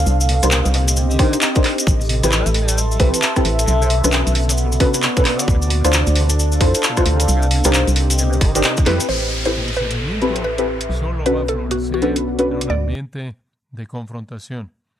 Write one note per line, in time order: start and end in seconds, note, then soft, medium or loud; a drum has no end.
0.00 0.79 A4 medium
0.00 0.80 F5 medium
0.06 0.41 C2 loud
0.06 2.60 C4 medium
0.06 cabasa medium
0.21 cabasa soft
0.29 open hi-hat medium
0.39 0.63 C2 medium
0.39 2.60 G4 medium
0.39 cross-stick soft
0.39 closed hi-hat medium
0.39 cabasa medium
0.43 0.50 D4 medium
0.43 0.50 D#4 medium
0.43 0.50 G4 medium
0.43 0.50 A#4 medium
0.43 0.50 C5 medium
0.51 1.87 D#5 medium
0.51 clap loud
0.51 cabasa medium
0.65 1.18 C2 medium
0.65 closed hi-hat soft
0.65 cabasa soft
0.74 open hi-hat medium
0.88 closed hi-hat medium
0.88 cabasa medium
0.96 cabasa medium
1.11 cabasa soft
1.19 1.36 D4 medium
1.19 1.36 D#4 medium
1.19 1.36 G4 medium
1.19 1.36 A#4 medium
1.19 1.36 C5 loud
1.19 kick loud
1.19 cross-stick soft
1.19 open hi-hat loud
1.33 closed hi-hat medium
1.33 cabasa medium
1.41 clap loud
1.41 cabasa medium
1.55 1.63 D4 medium
1.55 1.63 D#4 medium
1.55 1.63 G4 medium
1.55 1.63 A#4 medium
1.55 1.63 C5 medium
1.55 kick loud
1.55 closed hi-hat soft
1.55 cabasa soft
1.64 cross-stick soft
1.64 clap medium
1.64 open hi-hat medium
1.78 closed hi-hat medium
1.78 cabasa medium
1.87 2.21 A1 loud
1.87 4.41 A4 medium
1.87 kick loud
1.87 cabasa medium
2.01 cabasa soft
2.09 open hi-hat medium
2.20 2.43 A1 medium
2.20 2.31 C4 medium
2.20 2.31 E4 medium
2.20 2.31 G4 medium
2.20 2.31 A4 medium
2.20 2.31 B4 medium
2.20 4.41 E5 medium
2.20 cross-stick soft
2.20 closed hi-hat medium
2.20 cabasa medium
2.32 clap loud
2.32 cabasa medium
2.46 2.98 A1 medium
2.46 closed hi-hat soft
2.46 cabasa soft
2.54 3.67 C6 medium
2.54 open hi-hat medium
2.68 closed hi-hat medium
2.68 cabasa medium
2.78 cabasa medium
2.92 cabasa soft
3.00 3.12 C2 loud
3.00 3.17 C4 medium
3.00 3.17 E4 medium
3.00 3.17 G4 medium
3.00 3.17 A4 medium
3.00 3.17 B4 loud
3.00 kick loud
3.00 open hi-hat medium
3.14 closed hi-hat medium
3.14 cabasa medium
3.22 clap loud
3.22 cabasa medium
3.36 3.44 C4 medium
3.36 3.44 E4 medium
3.36 3.44 G4 medium
3.36 3.44 A4 medium
3.36 3.44 B4 medium
3.36 kick medium
3.36 cross-stick medium
3.36 closed hi-hat soft
3.36 cabasa soft
3.45 3.66 A1 loud
3.45 open hi-hat medium
3.59 closed hi-hat medium
3.59 cabasa medium
3.67 4.02 B1 loud
3.67 6.21 B3 medium
3.67 cabasa medium
3.82 cabasa soft
3.90 open hi-hat loud
4.04 4.23 B1 medium
4.04 4.11 C#4 medium
4.04 4.11 D4 medium
4.04 4.11 F#4 medium
4.04 4.11 A4 medium
4.04 4.11 B4 medium
4.04 cross-stick soft
4.04 closed hi-hat medium
4.04 cabasa medium
4.12 clap loud
4.12 cabasa medium
4.27 4.79 B1 medium
4.27 closed hi-hat soft
4.27 cabasa soft
4.35 open hi-hat medium
4.43 5.48 F#4 medium
4.49 6.21 D5 medium
4.49 closed hi-hat medium
4.49 cabasa medium
4.58 cabasa medium
4.72 cabasa soft
4.80 4.97 C#4 medium
4.80 4.97 D4 medium
4.80 4.97 F#4 medium
4.80 4.97 A4 medium
4.80 4.97 B4 medium
4.80 kick loud
4.80 cross-stick soft
4.80 open hi-hat loud
4.94 closed hi-hat medium
4.94 cabasa medium
5.03 clap loud
5.03 cabasa medium
5.17 5.24 C#4 medium
5.17 5.24 D4 medium
5.17 5.24 F#4 medium
5.17 5.24 A4 medium
5.17 5.24 B4 medium
5.17 kick loud
5.17 closed hi-hat medium
5.17 cabasa soft
5.25 cross-stick soft
5.25 clap medium
5.25 open hi-hat medium
5.39 closed hi-hat medium
5.39 cabasa medium
5.48 5.82 D2 loud
5.48 7.28 D4 medium
5.48 kick loud
5.48 cabasa medium
5.62 cabasa soft
5.70 open hi-hat loud
5.84 6.04 D2 medium
5.84 5.92 D4 medium
5.84 5.92 E4 medium
5.84 5.92 F4 medium
5.84 5.92 A4 medium
5.84 8.02 A4 medium
5.84 5.92 C5 medium
5.84 cross-stick soft
5.84 closed hi-hat medium
5.84 cabasa medium
5.93 clap loud
5.93 cabasa medium
6.07 6.59 D2 medium
6.07 closed hi-hat soft
6.07 cabasa soft
6.15 open hi-hat medium
6.30 7.88 F5 medium
6.30 closed hi-hat medium
6.30 cabasa medium
6.39 cabasa medium
6.52 cabasa soft
6.61 6.73 F2 loud
6.61 6.78 D4 medium
6.61 6.78 E4 medium
6.61 6.78 F4 medium
6.61 6.78 A4 medium
6.61 6.78 C5 loud
6.61 kick loud
6.61 open hi-hat loud
6.75 closed hi-hat medium
6.75 cabasa medium
6.83 clap loud
6.83 cabasa medium
6.97 7.04 D4 medium
6.97 7.04 E4 medium
6.97 7.04 F4 medium
6.97 7.04 A4 medium
6.97 7.04 C5 medium
6.97 kick medium
6.97 cross-stick medium
6.97 closed hi-hat medium
6.97 cabasa soft
7.06 7.26 D2 loud
7.06 open hi-hat medium
7.20 closed hi-hat medium
7.20 cabasa medium
7.28 7.62 C2 loud
7.28 9.70 C4 medium
7.28 cabasa medium
7.42 cabasa soft
7.51 9.82 G4 medium
7.51 open hi-hat loud
7.64 7.84 C2 medium
7.64 7.72 D4 medium
7.64 7.72 D#4 medium
7.64 7.72 G4 medium
7.64 7.72 A#4 medium
7.64 7.72 C5 medium
7.64 cross-stick medium
7.64 closed hi-hat medium
7.64 cabasa medium
7.72 9.09 D#5 medium
7.72 clap loud
7.72 cabasa medium
7.87 8.40 C2 medium
7.87 closed hi-hat soft
7.87 cabasa soft
7.96 open hi-hat medium
8.10 closed hi-hat medium
8.10 cabasa medium
8.18 cabasa medium
8.33 cabasa soft
8.41 8.54 G1 loud
8.41 kick loud
8.41 cross-stick soft
8.41 open hi-hat loud
8.55 8.63 G1 medium
8.55 8.62 D4 medium
8.55 8.62 D#4 medium
8.55 8.62 G4 medium
8.55 8.62 A#4 medium
8.55 8.62 C5 medium
8.55 closed hi-hat medium
8.55 cabasa medium
8.63 clap loud
8.63 cabasa medium
8.77 kick loud
8.77 closed hi-hat medium
8.77 cabasa soft
8.86 8.99 F2 loud
8.86 9.31 C4 medium
8.86 9.31 E4 medium
8.86 9.31 G4 medium
8.86 9.31 A4 medium
8.86 9.31 B4 loud
8.86 snare medium
8.86 open hi-hat medium
9.00 closed hi-hat medium
9.00 cabasa medium
9.09 10.88 A1 medium
9.09 11.62 A4 medium
9.09 9.26 C5 medium
9.09 crash medium
9.09 downlifter medium
9.45 9.53 C4 medium
9.45 9.53 E4 medium
9.45 9.53 G4 medium
9.45 9.53 A4 medium
9.45 9.53 B4 medium
9.45 9.59 C5 medium
9.45 closed hi-hat medium
9.68 closed hi-hat soft
9.75 9.93 B4 medium
9.75 11.63 E5 medium
9.75 10.89 C6 medium
9.91 closed hi-hat medium
10.22 10.38 C4 medium
10.22 10.38 E4 medium
10.22 10.38 G4 medium
10.22 10.38 A4 medium
10.22 10.38 B4 medium
10.22 closed hi-hat soft
10.36 closed hi-hat medium
10.44 10.61 B4 medium
10.58 10.65 C4 medium
10.58 10.65 E4 medium
10.58 10.65 G4 medium
10.58 10.65 A4 medium
10.58 10.65 B4 medium
10.58 closed hi-hat soft
10.81 closed hi-hat medium
10.89 12.68 B1 medium
10.89 12.95 B3 medium
11.26 11.33 C#4 medium
11.26 11.33 D4 medium
11.26 11.33 F#4 medium
11.26 11.33 A4 medium
11.26 11.33 B4 medium
11.26 11.34 B4 medium
11.26 closed hi-hat medium
11.48 12.70 F#4 medium
11.48 11.56 A4 medium
11.48 closed hi-hat soft
11.54 12.95 D5 medium
11.71 11.79 F#4 medium
11.71 closed hi-hat medium
11.94 12.63 F#4 medium
12.02 12.19 C#4 medium
12.02 12.19 D4 medium
12.02 12.19 F#4 medium
12.02 12.19 A4 medium
12.02 12.19 B4 medium
12.02 closed hi-hat soft
12.16 closed hi-hat medium
12.39 12.46 C#4 medium
12.39 12.46 D4 medium
12.39 12.46 F#4 medium
12.39 12.46 A4 medium
12.39 12.46 B4 medium
12.39 closed hi-hat soft
12.61 closed hi-hat medium
12.69 12.95 D2 medium
12.69 12.95 D4 medium
12.69 12.87 D5 medium